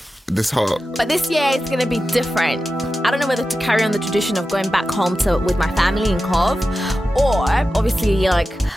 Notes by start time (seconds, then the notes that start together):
0.67 E3 B3 G4 E5, closed hi-hat
0.96 closed hi-hat
1.10 closed hi-hat
1.24 closed hi-hat
1.52 closed hi-hat
1.67 closed hi-hat
1.81 closed hi-hat
1.95 closed hi-hat
2.09 closed hi-hat
2.23 closed hi-hat
2.37 closed hi-hat
2.66 closed hi-hat
2.80 closed hi-hat
2.94 closed hi-hat
3.22 closed hi-hat
3.36 closed hi-hat
3.51 closed hi-hat
3.79 closed hi-hat
3.93 closed hi-hat
4.07 closed hi-hat
4.21 closed hi-hat
4.35 closed hi-hat
4.50 closed hi-hat
4.64 closed hi-hat
4.92 closed hi-hat
5.06 closed hi-hat
5.20 F#1 F#3 C#4 A4, closed hi-hat
5.49 F#1, closed hi-hat
5.63 closed hi-hat
5.77 F#1, closed hi-hat
6.05 F#1, closed hi-hat
6.19 closed hi-hat
6.34 F#1, closed hi-hat
6.48 closed hi-hat
6.62 F#1, closed hi-hat
6.76 closed hi-hat
6.90 F#1, closed hi-hat
7.04 F#1
7.18 F#1, closed hi-hat
7.32 closed hi-hat
7.47 A1 E3, closed hi-hat
7.75 A1, closed hi-hat
7.89 closed hi-hat
8.03 A1, closed hi-hat
8.32 A1, closed hi-hat
8.46 closed hi-hat
8.60 A1, closed hi-hat